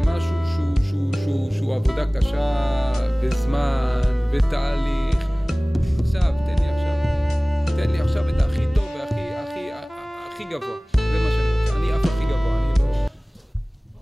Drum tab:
CC |------|------|------|------|
HH |x-xx-x|x-xx-x|x-xx-x|x-xx-x|
SD |---r--|---r--|---r--|---r--|
BD |o-o--o|o----o|o-o--o|o----o|

CC |x-----|------|
HH |------|x-xx-x|
SD |------|---o--|
BD |o-----|o----o|